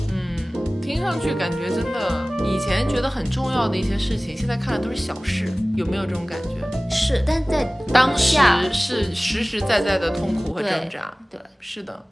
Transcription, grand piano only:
0.54 F3 A#3 D#4 G#4 C5
1.23 D#3 G#3 D4 G4 A#4
1.70 F3 A#3 D#4 G#4 D#5
2.39 F3 A#3 D#4 G#4 C5
2.86 G#3 D4 G4 C5 D#5
3.55 F3 A#3 D#4 G#4 C5
4.69 A3 D4 E4 F#4 C5
5.86 G3 C4 F4 A4
6.34 B4
6.45 C5
6.62 D5
6.74 E5
6.92 E5
7.47 G3 C4 F4 A4 E5
7.62 F5
7.80 A4
7.88 F#3 B3 E4 G#4 C5
8.06 G3 C4 F4 A4 F5
8.18 G3 C4 F4 A4 E5
8.37 F5
8.48 G5
8.64 F5
8.91 G3 C4 F4 A4
9.61 G4 C5 D5 G5
9.77 D4 G4 A4 A#4
10.08 F4 C5 D5 F5

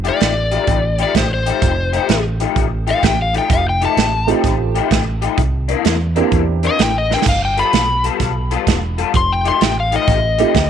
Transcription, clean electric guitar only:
0.04 F3 A3 D#4 G4
0.51 F3 A3 D#4 G4
0.99 F3 A3 D#4 G4
1.46 F3 A3 D#4 G4
1.93 F3 A3 D#4 G4
2.40 F3 A3 D#4 G4
2.87 F3 A3 D#4 G4
3.34 F3 A3 D#4 G4
3.81 F3 A3 D#4 G4
4.28 F3 A3 D#4 G4
4.75 F3 A3 D#4 G4
5.21 F3 A3 D#4 G4
5.68 C3 E3 A#3 D4
6.16 C3 E3 A#3 D4
6.63 C3 E3 A#3 D4
7.10 C3 E3 A#3 D4
7.57 G3 B3 F4 A4
8.04 G3 B3 F4 A4
8.51 G3 B3 F4 A4
8.98 G3 B3 F4 A4
9.45 F3 A3 D#4 G4
9.91 F3 A3 D#4 G4
10.38 F3 A3 D#4 G4

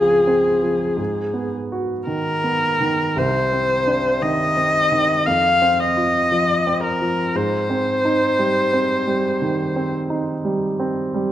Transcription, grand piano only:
Already playing: C#2 F3 C4 F4
0.27 C4
0.63 F3
0.97 G#2
1.34 B3
1.72 F#4
2.07 D#3
2.44 B3
2.81 D#3
3.16 C2
3.53 C4
3.87 D4
4.22 D#3
4.57 C4
4.92 D#3
5.27 F2
5.62 C4
5.97 F4
6.32 F3
6.67 C4
7.01 F3
7.35 G#2
7.70 C4
8.05 D#4
8.39 G3
8.73 C4
9.07 G3
9.42 D#3
9.76 C4
10.10 D#4
10.45 G3
10.80 C4
11.14 G3

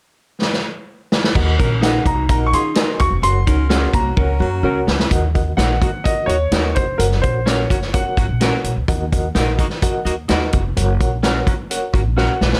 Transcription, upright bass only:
1.35 D#2
1.59 A#1
2.05 C2
2.29 A#1
2.52 D#3
3.00 D#2
3.11 F1
3.22 F#1
3.47 C#2
3.93 C2
4.17 C#2
4.40 F#2
4.63 C#2
4.87 C#2
5.11 D#2
5.57 A#1
5.82 D#3
6.28 D#2
6.52 D#2
6.76 F1
6.99 F#1
7.23 A#1
7.70 F#1
8.17 G#1
8.29 A#1
8.64 A#1
8.76 C#2
8.88 D#2
9.35 A#1
9.59 D#3
10.05 D#2
10.30 D#2
10.53 F1
10.77 F#1
11.01 A#1
11.46 F#1
11.93 G#1
12.06 A#1
12.41 A#1
12.53 C#2

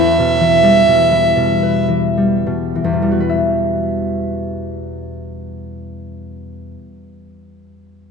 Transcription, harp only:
Already playing: E2 C#4 E4
0.19 B2
0.40 E3
0.63 G3
0.88 B2
1.11 E3
1.36 B2
1.63 B4
1.88 E3
2.17 G3
2.46 B2
2.75 E3
2.84 E2
2.93 B2
3.02 G3
3.11 F#4
3.20 B4
3.29 E5

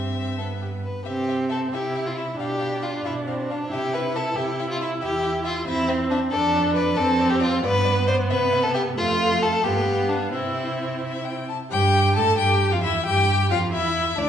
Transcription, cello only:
Already playing: G2
1.06 C3
1.72 C3
2.38 B2
3.05 B2
3.72 C3
4.37 C3
5.02 E2
5.67 E2
6.33 F2
6.99 F2
7.64 G2
8.30 C3
8.97 F2
9.65 G2
10.34 C3
11.72 G2
12.16 A2
12.39 G2
12.72 F2
12.83 E2
13.06 G2
13.51 F2
13.73 E2
14.17 D2

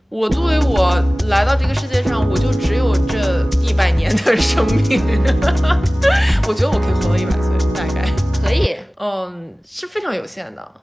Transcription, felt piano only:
0.29 E3 B3 C#4
0.33 G#4
2.05 E3 B3 C#4 G#4
2.62 E3 B3 C#4
2.66 G#4
4.38 E3 B3 C#4 G#4
4.95 F#3 B3 D#4 G#4
6.72 F#3 B3 D#4 G#4
7.29 F#3 B3 D#4
7.33 G#4

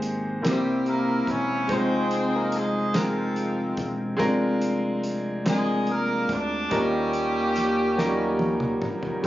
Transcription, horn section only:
0.46 G3 A#3 E4 G4
0.88 A#3 A#4
1.30 C#4 C#5
1.72 C4 D#4 G#4 C5
2.35 A#3 A#4
2.57 G#3 G#4
2.98 F3 G#3 C4 F4
5.49 G#3 G#4
5.91 A#3 A#4
6.33 D4 D5
6.74 G3 A#3 C#4 G4

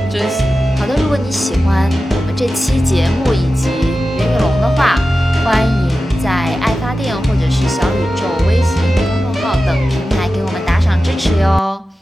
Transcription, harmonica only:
0.20 A4 C5 E5
3.64 C5
3.84 C5
4.21 D#5
4.78 A#4 D5 F5
7.66 A#4
7.84 C5
8.04 A#4
8.43 C5
8.63 A#4
8.82 C5
9.01 E5
9.36 E5

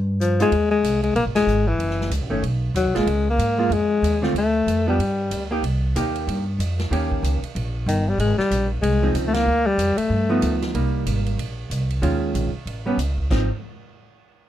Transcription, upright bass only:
Already playing: G2
0.51 D#2
0.83 C2
1.15 A#1
1.25 G#1
1.36 F1
1.47 G#1
1.79 F#1
2.10 C#2
2.21 A1
2.32 F#1
2.42 B1
2.74 D#2
2.85 B1
2.96 A1
3.06 C#2
3.38 G#2
3.70 F2
4.02 D#2
4.34 D2
4.67 F2
4.99 G2
5.31 D2
5.63 C2
5.95 D#2
6.27 G2
6.59 F2
6.91 D#2
7.23 C#2
7.42 muted upright bass stroke
7.55 A#1
7.86 G1
8.18 G#1
8.51 A#1
8.82 C2
9.15 C#2
9.46 D2
9.78 F2
9.97 muted upright bass stroke
10.09 G2
10.42 D2
10.74 C2
11.06 G#1
11.37 A#1
11.70 C2
12.02 D#2
12.34 A#1
12.54 muted upright bass stroke
12.66 A1
12.97 C#2
13.30 G#1

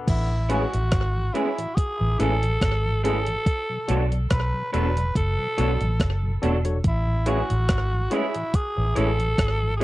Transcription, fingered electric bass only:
0.08 A1
0.74 A1
0.93 G#1
2.01 A1
2.20 A1
2.62 G#1
3.90 B1
4.31 B1
4.74 E1
5.16 F#1
5.59 B1
5.81 A1
6.00 F#1
6.43 E1
6.85 A1
7.51 A1
7.70 G#1
8.78 A1
8.97 A1
9.39 G#1

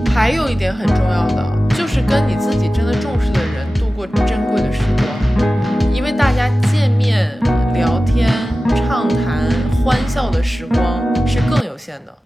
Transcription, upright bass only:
0.06 B1
0.28 F#1
0.47 F#1
0.88 G#1
1.30 F#1
1.51 G#1
1.91 B1
2.11 G#1
2.52 G#1
2.74 D#2
4.58 F#1
4.80 G#1
5.21 B1
5.40 G#1
6.22 G#2
7.45 B1
7.87 F#1
8.08 B1
8.50 D#2
8.69 B1
9.10 B1
9.32 F#1
11.16 F#1
11.38 B1

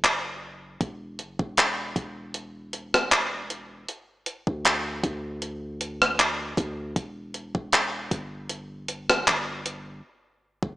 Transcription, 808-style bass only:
Already playing: F#1
0.81 E1
1.20 F#1
1.40 E1
1.96 E1
4.48 D2
5.04 D2
6.58 D2
6.96 E1
7.55 E1
8.12 G1
9.28 G1
10.63 F#1

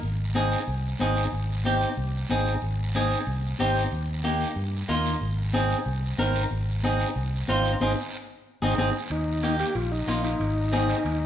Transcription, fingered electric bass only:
0.03 G#1
0.68 C2
1.00 G#1
1.32 G#1
1.97 C2
2.30 G#1
2.62 G#1
3.27 C2
3.59 G#1
3.92 D#2
4.56 G2
4.89 D#2
5.21 G#1
5.86 C2
6.18 G#1
6.51 G#1
7.16 C2
7.48 G#1
7.81 G#1
8.62 G#1
8.78 G#1
9.10 D#2
9.75 A#1
10.07 A#1
10.40 G#1
11.05 D#2

